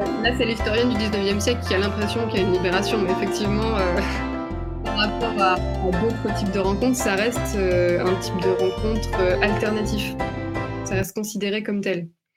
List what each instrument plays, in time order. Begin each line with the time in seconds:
Already playing: steel-string acoustic guitar E3 G3 C4 E4, five-string banjo G3 C4
0.06 five-string banjo E4, steel-string acoustic guitar F5
0.24 upright bass C2, steel-string acoustic guitar C3, five-string banjo C4
0.42 five-string banjo G3
0.59 upright bass D2, steel-string acoustic guitar A2 D5, mandolin C4 E4 C5 G5, five-string banjo E4
0.77 five-string banjo G3, steel-string acoustic guitar B4
0.94 upright bass E2, steel-string acoustic guitar G2 C5, mandolin C4 E4 C5 G5, five-string banjo E4
1.12 five-string banjo G3, steel-string acoustic guitar D5
1.30 steel-string acoustic guitar F2 E5, upright bass F2, five-string banjo C4
1.48 five-string banjo F4
1.65 steel-string acoustic guitar G2, mandolin C4 F4 C5 A5, five-string banjo G4
1.83 five-string banjo A3, steel-string acoustic guitar D5
2.01 steel-string acoustic guitar A2 C5, mandolin C4 F4 C5 A5, five-string banjo F4
2.19 five-string banjo A3, steel-string acoustic guitar A4
2.37 upright bass A#1, steel-string acoustic guitar A#2 A#4, five-string banjo A#3
2.54 five-string banjo D4, steel-string acoustic guitar A4
2.72 steel-string acoustic guitar F3 A#3 D4 F4 G4, mandolin A#3 F4 D5 A#5, five-string banjo D4
2.90 steel-string acoustic guitar D4 F4 F#4, five-string banjo G4
3.08 steel-string acoustic guitar F3 A#3 D4 F4, mandolin A#3 F4 D5 A#5, five-string banjo D4
3.26 steel-string acoustic guitar D4 E4 F4, five-string banjo G4
3.44 upright bass C2, steel-string acoustic guitar C3 E5, five-string banjo G3
3.62 five-string banjo C4, steel-string acoustic guitar G5
3.78 steel-string acoustic guitar E3 G3 C4 E4 A5, mandolin C4 E4 C5 G5, five-string banjo E4
3.97 five-string banjo G3, steel-string acoustic guitar F5
4.14 steel-string acoustic guitar E3 G3 C4 E4 E5, mandolin C4 E4 C5 G5, five-string banjo C4
4.32 steel-string acoustic guitar C4 E4, five-string banjo E4
4.50 upright bass F1, steel-string acoustic guitar F2
4.85 steel-string acoustic guitar F3 A3 C4 F4 D5, five-string banjo A3 C4 F4, mandolin C4 F4 C5 A5
5.04 steel-string acoustic guitar B4
5.20 steel-string acoustic guitar F3 A3 C4 F4 C5, five-string banjo A3 C4 F4, mandolin C4 F4 C5 A5
5.38 steel-string acoustic guitar D5
5.56 upright bass C2, steel-string acoustic guitar C3 E5
5.74 steel-string acoustic guitar G4
5.92 upright bass A1, steel-string acoustic guitar A2 C5, five-string banjo A3 C4 F4, mandolin C4 F4 C5 A5
6.10 steel-string acoustic guitar F5
6.28 upright bass A#1, steel-string acoustic guitar A#2 E5, five-string banjo A3 C4 F4, mandolin C4 F4 C5 A5
6.46 steel-string acoustic guitar D5
6.64 upright bass C2, steel-string acoustic guitar C3 C5
6.81 steel-string acoustic guitar D5
6.99 upright bass D2, steel-string acoustic guitar G2 E5, five-string banjo G3 C4 E4, mandolin C4 E4 C5 G5
7.17 steel-string acoustic guitar F5
7.34 upright bass C2, steel-string acoustic guitar C3 E5, five-string banjo G3 C4 E4, mandolin C4 E4 C5 G5
7.53 steel-string acoustic guitar C5
7.71 upright bass A#1, steel-string acoustic guitar A#2 D5
7.89 steel-string acoustic guitar C5
8.06 steel-string acoustic guitar A2 A#4, mandolin A#3 F4 D5 A#5, five-string banjo A#3 D4
8.24 steel-string acoustic guitar A4
8.41 steel-string acoustic guitar G2 A#4, mandolin A#3 F4 D5 A#5, five-string banjo A#3 D4
8.59 steel-string acoustic guitar D5
8.77 upright bass F1, steel-string acoustic guitar F2 C5
8.95 steel-string acoustic guitar A#4
9.12 steel-string acoustic guitar A2 A4, five-string banjo A3 C4 F4, mandolin C4 F4 C5 A5
9.30 steel-string acoustic guitar G4
9.47 steel-string acoustic guitar A#2 A4, five-string banjo A3 C4 F4, mandolin C4 F4 C5 A5
9.66 steel-string acoustic guitar C5
9.84 upright bass C2, steel-string acoustic guitar C3
10.19 upright bass G1, steel-string acoustic guitar E3 G3 C4 E4, five-string banjo G3 C4 E4, mandolin C4 E4 C5 G5
10.37 steel-string acoustic guitar C4 E4
10.54 upright bass A1, steel-string acoustic guitar E3 G3 C4 E4, five-string banjo G3 C4 E4, mandolin C4 E4 C5 G5
10.91 upright bass A#1, steel-string acoustic guitar A#2